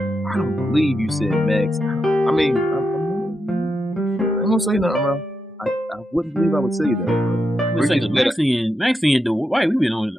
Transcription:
0.00 1.29 G2 medium
0.00 1.31 A#3 medium
0.00 0.34 F4 soft
0.00 0.35 G4 soft
0.00 1.31 C5 medium
0.35 1.27 F4 soft
0.35 1.32 G4 soft
0.58 1.07 C3 medium
1.08 1.30 D3 medium
1.30 4.16 D#3 medium
1.30 1.80 A#3 medium
1.30 2.75 A#4 medium
1.81 2.55 A#3 soft
2.04 3.25 G4 loud
2.56 4.20 F4 medium
3.48 3.96 F3 medium
3.96 4.18 G3 medium
4.19 6.83 G#3 medium
4.19 6.35 C4 soft
4.19 7.05 G4 soft
4.19 5.66 A#4 soft
4.95 6.37 D5 loud
5.66 7.08 C5 loud
6.36 6.84 G3 medium
6.84 7.06 G#3 medium
7.07 8.21 A#2 medium
7.07 8.21 F3 soft
7.07 7.78 D4 medium
7.07 8.21 F4 medium
7.07 7.57 A#4 medium
7.59 8.21 D5 loud
7.80 8.21 D4 medium

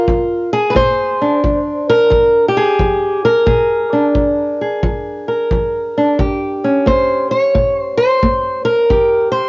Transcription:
0.00 0.53 F4 soft
0.00 0.70 A#4 medium
0.08 0.72 F3 medium
0.08 kick medium
0.53 1.39 G#4 medium
0.70 0.75 B4 medium
0.75 1.39 A#2 medium
0.75 1.89 C5 loud
0.75 kick medium
1.22 3.45 D4 soft
1.44 2.07 F3 medium
1.44 kick medium
1.89 2.48 A#4 loud
2.10 2.74 F3 medium
2.10 kick medium
2.48 3.25 G4 medium
2.57 3.45 G#4 medium
2.79 3.43 F3 medium
2.79 kick medium
3.25 5.27 A#4 medium
3.46 4.10 A#2 medium
3.46 4.60 G#4 soft
3.46 kick medium
3.93 5.96 D4 soft
4.15 4.78 F3 medium
4.15 kick medium
4.61 6.16 G#4 soft
4.83 5.46 F3 medium
4.83 kick medium
5.28 6.87 A#4 soft
5.51 6.15 F3 medium
5.51 kick medium
5.98 6.17 D4 soft
6.19 6.82 D#3 medium
6.19 8.88 G4 soft
6.19 kick medium
6.64 8.87 C#4 soft
6.86 7.49 A#3 medium
6.86 7.31 C5 medium
6.86 kick medium
7.31 7.79 C#5 medium
7.55 8.18 A#2 medium
7.55 kick medium
7.79 7.97 C5 medium
7.97 8.64 C5 medium
8.23 8.86 A#3 medium
8.23 kick medium
8.65 9.31 A#4 medium
8.90 9.48 D#3 medium
8.90 9.48 G4 soft
8.90 kick medium
9.32 9.48 C5 medium

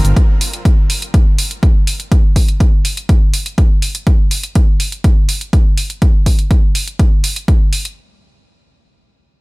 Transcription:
0.00 0.13 D3 medium
0.00 0.13 C4 medium
0.00 0.13 F4 medium
0.00 0.13 A#4 medium
0.05 0.13 G1 medium
0.05 closed hi-hat medium
0.05 shaker soft
0.17 kick loud
0.17 closed hi-hat soft
0.41 open hi-hat loud
0.53 closed hi-hat medium
0.65 kick loud
0.65 closed hi-hat soft
0.90 open hi-hat loud
1.02 closed hi-hat medium
1.14 kick loud
1.14 closed hi-hat soft
1.38 open hi-hat loud
1.51 closed hi-hat medium
1.63 kick loud
1.63 closed hi-hat soft
1.87 open hi-hat loud
2.00 closed hi-hat medium
2.12 kick loud
2.12 closed hi-hat soft
2.36 kick medium
2.36 open hi-hat medium
2.48 closed hi-hat medium
2.60 kick loud
2.60 closed hi-hat soft
2.85 open hi-hat loud
2.97 closed hi-hat medium
3.09 kick loud
3.09 closed hi-hat soft
3.34 open hi-hat loud
3.46 closed hi-hat medium
3.58 kick loud
3.58 closed hi-hat soft
3.82 open hi-hat medium
3.95 closed hi-hat medium
4.07 kick loud
4.07 closed hi-hat medium
4.31 open hi-hat medium
4.43 closed hi-hat medium
4.55 kick loud
4.55 closed hi-hat medium
4.80 open hi-hat medium
4.92 closed hi-hat medium
5.04 kick loud
5.04 closed hi-hat soft
5.29 open hi-hat medium
5.41 closed hi-hat medium
5.53 kick loud
5.53 closed hi-hat medium
5.78 open hi-hat medium
5.90 closed hi-hat medium
6.02 kick loud
6.02 closed hi-hat medium
6.26 kick medium
6.26 open hi-hat loud
6.39 closed hi-hat medium
6.51 kick loud
6.51 closed hi-hat medium
6.75 open hi-hat medium
6.88 closed hi-hat medium
6.99 kick loud
6.99 closed hi-hat soft
7.24 open hi-hat medium
7.36 closed hi-hat medium
7.48 kick loud
7.48 closed hi-hat medium
7.73 open hi-hat medium
7.85 closed hi-hat medium

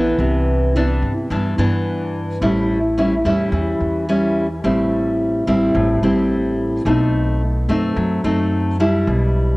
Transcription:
0.00 0.15 A1 medium
0.00 0.17 A2 soft
0.00 0.75 E3 medium
0.00 0.75 B3 medium
0.00 0.75 D4 medium
0.19 0.98 C2 medium
0.19 1.28 C3 medium
0.76 1.11 E3 medium
0.76 1.11 B3 soft
0.76 1.11 D4 medium
1.02 1.28 G2 medium
1.30 1.56 G2 medium
1.30 2.39 G2 medium
1.30 1.54 E3 soft
1.30 1.54 B3 medium
1.30 1.54 D4 soft
1.58 2.37 G2 medium
1.58 2.37 E3 medium
1.58 2.37 B3 medium
1.58 2.37 D4 medium
2.42 3.21 A1 medium
2.42 3.50 A2 soft
2.42 2.78 G3 medium
2.42 2.78 C#4 soft
2.42 2.78 E4 medium
2.98 3.14 G3 medium
2.98 3.14 C#4 medium
2.98 3.14 E4 medium
3.25 3.51 E2 medium
3.25 4.04 G3 medium
3.25 4.04 C#4 medium
3.25 4.04 E4 medium
3.52 3.78 E2 medium
3.52 4.61 E3 soft
3.80 4.60 E2 medium
4.09 4.46 G3 medium
4.09 4.46 C#4 soft
4.09 4.46 E4 medium
4.64 5.43 A1 medium
4.64 5.72 A2 soft
4.64 5.43 G3 soft
4.64 5.43 C4 soft
4.64 5.43 E4 soft
5.47 5.73 A1 medium
5.47 5.98 G3 medium
5.47 5.98 C4 medium
5.47 5.99 E4 medium
5.75 6.01 A1 medium
5.75 6.83 A2 soft
6.03 6.82 A1 medium
6.03 6.82 G3 medium
6.03 6.82 C4 medium
6.03 6.82 E4 medium
6.85 7.65 B1 medium
6.85 7.94 B2 soft
6.85 7.41 A3 soft
6.85 7.41 C4 soft
6.85 7.41 D#4 medium
7.69 7.95 F#2 medium
7.69 8.20 A3 medium
7.69 8.20 C4 medium
7.69 8.21 D#4 medium
7.96 8.22 F#2 medium
7.96 9.05 F#3 soft
8.24 9.03 F#2 medium
8.24 8.76 A3 medium
8.24 8.76 C4 medium
8.24 8.76 D#4 medium
8.80 9.57 G3 medium
8.80 9.57 D4 medium
8.80 9.57 E4 medium
9.07 9.57 B1 medium
9.07 9.57 B2 medium

